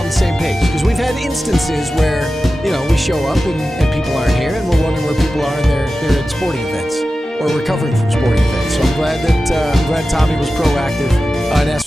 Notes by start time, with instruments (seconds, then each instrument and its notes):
Already playing: picked electric bass G1, clean electric guitar A#3 G4, lead electric guitar D5
0.03 twelve-string acoustic guitar F3 A#3 D4 G4
0.16 picked electric bass G1, clean electric guitar D4 A#4, lead electric guitar F5, kick, closed hi-hat
0.38 picked electric bass G1, twelve-string acoustic guitar F3 A#3 D4 G4, clean electric guitar A3 F4, lead electric guitar G5, open hi-hat
0.60 picked electric bass G1, twelve-string acoustic guitar F3 A#3 D4 G4, clean electric guitar A#3 G4, kick, snare, closed hi-hat
0.84 picked electric bass D#2, twelve-string acoustic guitar F#3 C4 D#4 A#4, clean electric guitar A#3 F#4, kick, open hi-hat
1.06 twelve-string acoustic guitar D#3 F#3 C4 D#4 A#4, clean electric guitar D#4 A#4, closed hi-hat
1.30 picked electric bass D#2, clean electric guitar D#4 C5, open hi-hat
1.40 twelve-string acoustic guitar C4 D#4 A#4
1.53 clean electric guitar D#4 A#4, lead electric guitar F#5, kick, snare, closed hi-hat
1.76 picked electric bass D#2, clean electric guitar A#3 F#4, open hi-hat
1.86 twelve-string acoustic guitar C4 D#4 A#4
1.97 picked electric bass D#2, clean electric guitar C4 A4, lead electric guitar D#5, kick, closed hi-hat
2.20 picked electric bass D#2, clean electric guitar D3 A#4, twelve-string acoustic guitar F#3 C4 D#4 A#4, open hi-hat
2.44 picked electric bass D#2, twelve-string acoustic guitar F#3 C4 D#4 A#4, kick, snare, closed hi-hat
2.66 picked electric bass D2, twelve-string acoustic guitar F#3 C4 D#4 A#4, clean electric guitar D4 A#4, lead electric guitar D5, open hi-hat
2.89 picked electric bass D#2, twelve-string acoustic guitar D#3 F#3 C4 D#4 A#4, clean electric guitar D#4 A#4, lead electric guitar C5, kick, closed hi-hat
3.12 picked electric bass D#2, clean electric guitar D#4 C5, open hi-hat
3.23 twelve-string acoustic guitar C4 D#4 A#4
3.35 clean electric guitar D#4 A#4, kick, snare, closed hi-hat
3.58 picked electric bass D#2, clean electric guitar A#3 F#4, open hi-hat
3.69 twelve-string acoustic guitar C4 D#4 A#4
3.81 picked electric bass D#2, clean electric guitar D#4 A#4, lead electric guitar D#5, kick, closed hi-hat
4.03 picked electric bass D#2, twelve-string acoustic guitar F#3 C4 D#4 A#4, clean electric guitar A3 F4, lead electric guitar D#5, open hi-hat
4.25 picked electric bass D#2, twelve-string acoustic guitar F#3 C4 D#4 A#4, clean electric guitar A#3 F#4, kick, snare, closed hi-hat
4.49 picked electric bass A#1, twelve-string acoustic guitar F#3 C4 D#4 A#4, clean electric guitar A3 F4, open hi-hat
4.72 picked electric bass C2, twelve-string acoustic guitar C3 G3 A#3 D#4 A#4, clean electric guitar D#4 A#4, lead electric guitar C5, kick, closed hi-hat
4.95 picked electric bass C2, clean electric guitar D#4 C5, open hi-hat
5.05 twelve-string acoustic guitar A#3 D#4 A#4
5.18 clean electric guitar D#4 A#4, kick, snare, closed hi-hat
5.39 picked electric bass C2, clean electric guitar A#3 G4, lead electric guitar D5, open hi-hat
5.52 twelve-string acoustic guitar A#3 D#4 A#4
5.63 picked electric bass C2, clean electric guitar C4 A4, kick, closed hi-hat
5.85 picked electric bass C2, twelve-string acoustic guitar G3 A#3 D#4 A#4, clean electric guitar D4 A#4, open hi-hat
6.08 picked electric bass C2, twelve-string acoustic guitar G3 A#3 D#4 A#4, kick, snare, closed hi-hat
6.32 picked electric bass A#1, twelve-string acoustic guitar G3 A#3 D#4 A#4, clean electric guitar D4 A#4, lead electric guitar C5, open hi-hat
6.55 twelve-string acoustic guitar C3 G3 A#3 D#4 A#4, clean electric guitar D#4 A#4, lead electric guitar A#4
6.78 clean electric guitar D#4 C5
6.89 twelve-string acoustic guitar A#3 D#4 A#4
7.01 clean electric guitar D#4 A#4
7.23 clean electric guitar A#3 G4
7.34 twelve-string acoustic guitar A#3 D#4 A#4
7.46 clean electric guitar D#4 A#4, snare
7.68 twelve-string acoustic guitar G3 A#3 D#4 A#4, clean electric guitar A#3 G4, high tom
7.80 high tom
7.91 twelve-string acoustic guitar G3 A#3 D#4 A#4, clean electric guitar A#3 F4, mid tom
8.13 twelve-string acoustic guitar G3 A#3 D#4 A#4, clean electric guitar G3 D#4, lead electric guitar D5, floor tom
8.26 floor tom
8.36 picked electric bass A#1, twelve-string acoustic guitar A#2 D3 F3 A#3 D4 A4, string machine D3 F3 A#3 F4, clean electric guitar D4 A#4, kick, crash
8.60 picked electric bass A#1, clean electric guitar D#4 C5, open hi-hat
8.70 twelve-string acoustic guitar F3 A#3 D4 A4
8.83 clean electric guitar D4 A#4, lead electric guitar F5, kick, snare, clap, closed hi-hat
9.05 picked electric bass A#1, clean electric guitar A#3 G4, open hi-hat
9.16 twelve-string acoustic guitar F3 A#3 D4 A4
9.27 picked electric bass A#1, clean electric guitar D4 A4, lead electric guitar G5, kick, clap, closed hi-hat
9.50 picked electric bass A#1, twelve-string acoustic guitar F3 A#3 D4 A4, clean electric guitar D4 A#4, open hi-hat
9.73 picked electric bass A#1, twelve-string acoustic guitar F3 A#3 D4 A4, lead electric guitar F5, kick, snare, clap, closed hi-hat
9.96 picked electric bass A1, twelve-string acoustic guitar F3 A#3 D4 A4, clean electric guitar D4 A#4, open hi-hat
10.17 picked electric bass A#1, twelve-string acoustic guitar A#2 D3 F3 A#3 D4 A4, clean electric guitar D4 A#4, lead electric guitar F5, kick, closed hi-hat
10.42 picked electric bass A#1, clean electric guitar D#4 C5, open hi-hat
10.52 twelve-string acoustic guitar F3 A#3 D4 A4
10.63 clean electric guitar D4 A#4, lead electric guitar D5, kick, snare, clap, closed hi-hat
10.87 picked electric bass A#1, clean electric guitar A#3 G4, lead electric guitar D5, open hi-hat
10.98 twelve-string acoustic guitar F3 A#3 D4 A4
11.10 picked electric bass A#1, clean electric guitar D4 A4, lead electric guitar D5, kick, clap, closed hi-hat
11.32 picked electric bass A#1, twelve-string acoustic guitar F3 A#3 D4 A4, clean electric guitar A3 F4, open hi-hat
11.55 picked electric bass A#1, twelve-string acoustic guitar F3 A#3 D4 A4, clean electric guitar A#3 G4, kick, snare, clap, closed hi-hat
11.77 picked electric bass F1, twelve-string acoustic guitar F3 A#3, lead electric guitar D5, open hi-hat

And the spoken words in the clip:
on the same page, because we've had instances where you know we show up and, and people aren't here, and we're wondering where people are, and they're they're at sporting events or recovering from sporting events. So I'm glad that uh, I'm glad Tommy was proactive uh, and asked